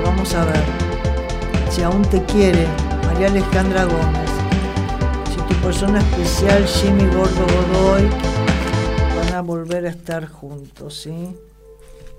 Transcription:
Already playing: string section F3 A3 A4
0.05 synth arpeggio sound A3, kick, closed hi-hat
0.18 synth arpeggio sound C4, closed hi-hat
0.30 analog synth bass F1, grand piano C4 F4 A4 C5, synth arpeggio sound F4, closed hi-hat
0.42 analog synth bass F2, synth arpeggio sound A4, closed hi-hat
0.55 synth arpeggio sound A3, kick, snare, closed hi-hat
0.67 grand piano C4 F4 A4 C5, synth arpeggio sound C4, closed hi-hat
0.80 analog synth bass F2, synth arpeggio sound F4, closed hi-hat
0.92 analog synth bass F1, synth arpeggio sound A4, closed hi-hat
1.04 synth arpeggio sound A3, grand piano C4 F4 A4 C5, kick, closed hi-hat
1.17 synth arpeggio sound C4, closed hi-hat
1.29 analog synth bass F1, synth arpeggio sound F4, closed hi-hat
1.42 analog synth bass F1, grand piano C4 F4 A4 C5, synth arpeggio sound A4, closed hi-hat
1.54 synth arpeggio sound A3, kick, snare, closed hi-hat
1.66 synth arpeggio sound C4, grand piano C4 F4 A4 C5, kick, closed hi-hat
1.79 analog synth bass F1, synth arpeggio sound F4, closed hi-hat
1.91 analog synth bass F1, grand piano C4 F4 A4 C5, synth arpeggio sound A4, closed hi-hat
2.03 string section D3 G3 G4, synth arpeggio sound G3, kick, closed hi-hat
2.16 synth arpeggio sound B3, closed hi-hat
2.28 analog synth bass G1, grand piano B3 D4 G4 B4, synth arpeggio sound D4, closed hi-hat
2.41 analog synth bass D2, synth arpeggio sound G4, closed hi-hat
2.53 synth arpeggio sound G3, kick, snare, closed hi-hat
2.66 synth arpeggio sound B3, grand piano B3 D4 G4 B4, closed hi-hat
2.78 analog synth bass D2, synth arpeggio sound D4, closed hi-hat
2.90 analog synth bass D2, synth arpeggio sound G4, closed hi-hat
3.03 synth arpeggio sound G3, grand piano B3 D4 G4 B4, kick, closed hi-hat
3.15 synth arpeggio sound B3, closed hi-hat
3.27 analog synth bass G1, synth arpeggio sound D4, closed hi-hat
3.40 analog synth bass G1, grand piano B3 D4 G4 B4, synth arpeggio sound G4, closed hi-hat
3.52 synth arpeggio sound G3, kick, snare, closed hi-hat
3.65 synth arpeggio sound B3, grand piano B3 D4 G4 B4, closed hi-hat
3.77 analog synth bass G1, synth arpeggio sound D4, closed hi-hat
3.89 analog synth bass G1, grand piano B3 D4 G4 B4, synth arpeggio sound G4, closed hi-hat
4.02 synth arpeggio sound G3, kick, closed hi-hat
4.14 synth arpeggio sound B3, closed hi-hat
4.27 analog synth bass G1, grand piano B3 D4 G4 B4, synth arpeggio sound D4, closed hi-hat
4.39 analog synth bass G2, synth arpeggio sound G4, closed hi-hat
4.51 synth arpeggio sound G3, kick, snare, closed hi-hat
4.64 synth arpeggio sound B3, grand piano B3 D4 G4 B4, closed hi-hat
4.76 analog synth bass G2, synth arpeggio sound D4, closed hi-hat
4.89 analog synth bass G1, synth arpeggio sound G4, closed hi-hat
5.01 synth arpeggio sound G3, grand piano B3 D4 G4 B4, kick, closed hi-hat
5.13 synth arpeggio sound B3, closed hi-hat
5.26 analog synth bass G1, synth arpeggio sound D4, closed hi-hat
5.38 analog synth bass G1, grand piano B3 D4 G4 B4, synth arpeggio sound G4, closed hi-hat
5.51 synth arpeggio sound G3, kick, snare, closed hi-hat
5.63 synth arpeggio sound B3, grand piano B3 D4 G4 B4, kick, closed hi-hat
5.75 analog synth bass F1, synth arpeggio sound D4, closed hi-hat
5.88 analog synth bass G1, grand piano B3 D4 G4 B4, synth arpeggio sound G4, closed hi-hat
6.00 string section E3 A3 C4 A4, synth arpeggio sound A3, kick, closed hi-hat, crash, impact
6.12 synth arpeggio sound C4, closed hi-hat
6.25 analog synth bass A1, grand piano C4 E4 A4 C5, synth arpeggio sound E4, open hi-hat
6.37 analog synth bass E2, synth arpeggio sound A4, closed hi-hat
6.50 synth arpeggio sound A3, kick, snare, clap, closed hi-hat
6.62 synth arpeggio sound C4, grand piano C4 E4 A4 C5, closed hi-hat
6.75 analog synth bass E2, synth arpeggio sound E4, open hi-hat
6.87 analog synth bass E2, synth arpeggio sound A4, closed hi-hat
7.00 synth arpeggio sound A3, grand piano C4 E4 A4 C5, kick, closed hi-hat
7.12 synth arpeggio sound C4, closed hi-hat
7.24 analog synth bass A1, synth arpeggio sound E4, open hi-hat
7.37 analog synth bass A1, grand piano C4 E4 A4 C5, synth arpeggio sound A4, closed hi-hat
7.49 synth arpeggio sound A3, kick, snare, clap, closed hi-hat
7.62 grand piano C4 E4 A4 C5, synth arpeggio sound C4, closed hi-hat
7.74 analog synth bass A1, synth arpeggio sound E4, open hi-hat
7.86 analog synth bass A1, grand piano C4 E4 A4 C5, synth arpeggio sound A4, closed hi-hat
7.99 synth arpeggio sound A3, kick, closed hi-hat
8.11 synth arpeggio sound C4, closed hi-hat
8.23 analog synth bass A1, grand piano C4 E4 A4 C5, synth arpeggio sound E4, open hi-hat
8.36 analog synth bass A2, synth arpeggio sound A4, closed hi-hat
8.48 synth arpeggio sound A3, kick, snare, clap, closed hi-hat
8.61 grand piano C4 E4 A4 C5, synth arpeggio sound C4, closed hi-hat
8.73 analog synth bass A2, synth arpeggio sound E4, open hi-hat
8.85 analog synth bass A1, synth arpeggio sound A4, closed hi-hat
8.98 synth arpeggio sound A3, grand piano C4 E4 A4 C5, kick, closed hi-hat
9.10 synth arpeggio sound C4, open hi-hat
9.22 analog synth bass A1, synth arpeggio sound E4, open hi-hat

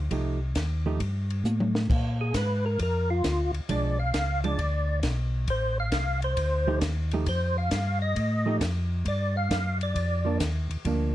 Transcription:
0.11 tonewheel organ C2, hollow-body jazz guitar F3 A3 D#4 G4, kick, ride
0.55 tonewheel organ D#2, kick, snare, hi-hat pedal, ride
0.86 hollow-body jazz guitar F3 A3 D#4 G4
1.00 tonewheel organ G2, kick, ride
1.30 ride
1.44 tonewheel organ A2, hi-hat pedal, high tom
1.60 mid tom
1.75 snare
1.89 tonewheel organ A#2, kick, crash
2.21 tonewheel organ G#4
2.34 tonewheel organ G#2 B4, kick, snare, hi-hat pedal, ride
2.66 tonewheel organ A#4
2.79 tonewheel organ F2 A#4, kick, ride
3.10 tonewheel organ F4
3.24 tonewheel organ D2, kick, snare, hi-hat pedal, ride
3.53 tonewheel organ D2, ride
3.69 tonewheel organ B1 D5, hollow-body jazz guitar F3 G#3 D4, kick, ride
3.99 tonewheel organ F5
4.14 tonewheel organ C#2, kick, snare, hi-hat pedal, ride
4.44 hollow-body jazz guitar F3 G#3 D4, tonewheel organ D5, ride
4.59 tonewheel organ D2, kick, ride
5.03 tonewheel organ B1, kick, snare, hi-hat pedal, ride
5.48 tonewheel organ A1 C5, kick, ride
5.80 tonewheel organ F5
5.92 tonewheel organ C2, kick, snare, hi-hat pedal, ride
6.22 tonewheel organ C5, ride
6.37 tonewheel organ D2, kick, ride
6.67 hollow-body jazz guitar F3 A3 D#4 G4
6.81 tonewheel organ D#2, kick, snare, hi-hat pedal, ride
7.11 hollow-body jazz guitar F3 A3 D#4 G4, ride
7.26 tonewheel organ F2 C5, kick, ride
7.58 tonewheel organ F5
7.71 tonewheel organ G2, kick, snare, hi-hat pedal, ride
8.02 tonewheel organ D#5
8.16 tonewheel organ A2, kick, ride
8.46 hollow-body jazz guitar F3 A3 D#4 G4
8.60 tonewheel organ F2, kick, snare, hi-hat pedal, ride
9.05 tonewheel organ G2 D5, kick, ride
9.37 tonewheel organ F5
9.51 tonewheel organ F#2, kick, snare, hi-hat pedal, ride
9.81 tonewheel organ D5, ride
9.95 tonewheel organ F2, kick, ride
10.25 hollow-body jazz guitar F3 A#3 D4
10.40 tonewheel organ D#2, kick, snare, hi-hat pedal, ride
10.70 tonewheel organ D#2, ride
10.85 tonewheel organ D2, hollow-body jazz guitar F3 A#3 D4, kick, ride

